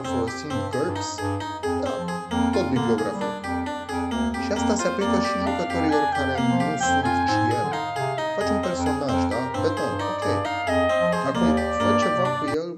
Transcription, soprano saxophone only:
4.79 C5
5.01 D5
5.46 F5
5.90 G#5
6.13 G5
6.35 F5
6.80 G5
7.03 G#5
7.72 F5
8.18 D#5
9.32 A#4
9.55 C5
10.00 D5
10.46 F5
10.69 D#5
11.13 C5
11.35 D5

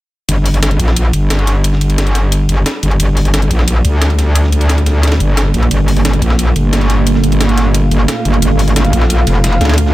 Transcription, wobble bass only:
0.29 G1
0.79 A#1
1.13 G1
2.49 G1
2.83 G1
3.00 G1
3.51 A#1
3.85 D2
5.20 G1
5.54 A#1
5.71 G1
6.22 A#1
6.56 G1
7.91 G1
8.25 G1
8.42 G1
8.93 A#1
9.27 F1
9.61 D2

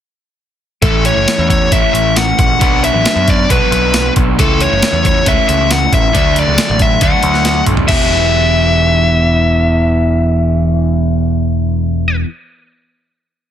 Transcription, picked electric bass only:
0.82 A1
1.15 F#1
1.39 E2
1.72 A1
1.93 A1
2.39 A#1
2.61 B1
2.94 A1
3.16 F#2
3.50 B1
3.71 B1
4.16 B1
4.39 C#2
4.71 F#1
4.93 E2
5.26 C#2
5.49 C#2
5.92 A1
6.14 D2
6.47 C#2
6.70 A1
7.01 D2
7.23 D2
7.66 B1
7.88 E1

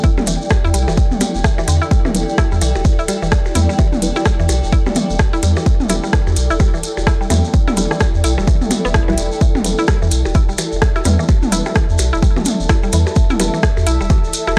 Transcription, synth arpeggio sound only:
0.04 E4
0.18 G3
0.27 E3
0.65 E4
0.74 G3
0.88 E3
1.21 G3
1.44 E3
1.58 E3
1.68 D3
1.82 E4
1.91 G3
2.05 E3
2.38 E4
2.52 G3
2.62 E3
2.99 E4
3.08 G3
3.22 E3
3.55 E4
3.69 G3
3.79 E3
4.16 E4
4.26 G3
4.40 E3
4.72 E4
4.86 G3
4.96 E3
5.33 E4
5.43 G3
5.57 E3
5.90 E4
6.04 G3
6.13 E3
6.50 E4
6.60 G3
6.74 E3
7.07 E4
7.21 G3
7.30 E3
7.68 E4
7.77 G3
7.91 E3
8.24 E4
8.38 G3
8.48 E3
8.85 B3
9.08 E3
9.41 E3
9.79 E4
9.88 G3
10.02 E3
10.35 E4
10.49 G3
10.58 E3
10.96 E4
11.05 G3
11.19 E3
11.52 E4
11.66 G3
11.75 E3
12.13 E4
12.22 G3
12.36 E3
12.69 E4
12.83 G3
12.93 E3
13.30 E4
13.40 G3
13.54 E3
13.87 E4
14.01 G3
14.10 E3
14.47 E4

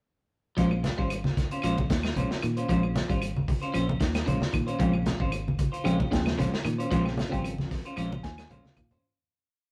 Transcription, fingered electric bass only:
0.58 A#1
0.98 G#1
1.64 A#1
1.90 D#2
2.16 A#1
2.43 A#2
2.70 A#1
3.10 G#1
3.75 A#1
4.01 D#2
4.27 A#1
4.53 A#2
4.80 A#1
5.20 G#1
5.86 A#1
6.13 D#2
6.39 A#1
6.65 A#2
6.92 A#1
7.33 G#1
7.97 A#1
8.24 D#2
8.50 A#1
8.77 A#2

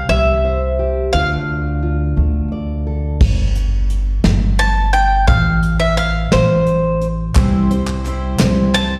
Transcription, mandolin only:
0.09 E5
1.13 F5
4.59 A5
4.93 G5
5.27 F5
5.80 E5
5.97 F5
6.32 C5
8.74 A5

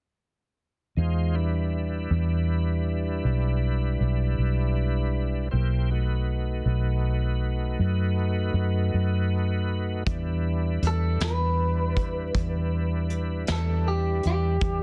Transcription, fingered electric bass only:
0.97 E2
2.11 E2
3.25 B1
4.00 B1
4.38 B1
5.53 B1
6.65 B1
7.79 F#2
8.54 F#2
8.94 F#2
10.07 E2
10.82 E2
11.21 E2
12.35 E2
13.49 E2
14.25 E2
14.62 E2

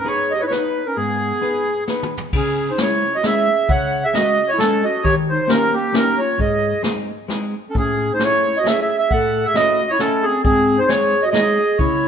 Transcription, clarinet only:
0.09 G#4
0.34 G4
0.43 D#4 E4
0.50 E4
0.55 D#4
0.88 C#4
0.98 B3
2.36 C#4
2.71 D#4
2.81 E4
3.16 F#4
3.24 G#4
3.71 C#5
4.05 G#4
4.16 F#4
4.53 E4
4.62 C#4
4.84 F#4
5.05 G4
5.30 D#4
5.50 C#4
5.75 A#3
5.95 C#4
6.21 F4
6.40 G#4
7.70 C#4
7.78 C#4
8.14 D#4
8.25 E4
8.59 F#4
8.69 G#4
8.82 G#4
8.99 G#4
9.13 A4
9.47 G#4
9.58 F#4
9.91 E4
10.00 C#4
10.26 C4
10.45 C4
10.79 D#4
10.90 G#4
11.25 F#4
11.35 G#4
11.80 E4

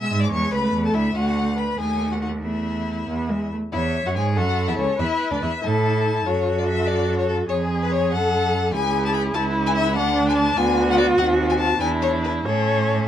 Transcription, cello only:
0.11 G#2
0.32 E2
0.53 C#2
0.73 E2
0.94 D2
1.15 D2
1.79 D#2
2.44 E2
3.09 E2
3.73 E2
4.05 F#2
4.15 G#2
4.36 F#2
4.68 E2
4.78 C#2
4.99 E2
5.32 D2
5.42 E2
5.63 A2
6.26 F#2
7.49 F2
8.13 F#2
8.73 C#2
9.35 C#2
9.96 D2
10.57 D2
11.18 D#2
11.81 E2
12.46 A2

